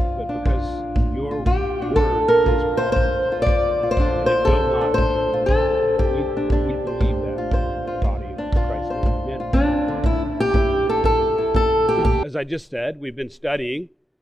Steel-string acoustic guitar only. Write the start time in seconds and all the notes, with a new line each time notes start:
Already playing: D2 D4 F4
0.29 D4
0.46 D3 F4
0.96 A2
1.31 F4
1.46 D3 G4
1.82 D4
1.96 D2 A4
2.28 A#4
2.47 D3 F4
2.77 C5
2.92 C5
2.98 D2
3.32 F4
3.42 D5
3.48 D3
3.83 F4
3.91 C5
3.98 D2 D3 D4 F4
4.26 C5
4.45 D3 A4
4.81 D4
4.94 C5
4.99 A2
5.33 F4
5.46 A4
5.51 D3
5.99 D2 G4
6.37 D4
6.52 D3 D4
6.87 C5
7.01 A2
7.38 F4
7.53 D3 C5
7.87 F4
8.04 D2
8.38 D4
8.56 D3 F4
8.90 C5
9.06 A2
9.40 F4
9.53 D3 D4
9.88 D3
10.04 A2 E4
10.40 G4
10.55 C#4 E4
10.89 A4
11.05 A2 A4
11.38 E4
11.55 C#4 A4
11.89 G4
12.04 A2 G4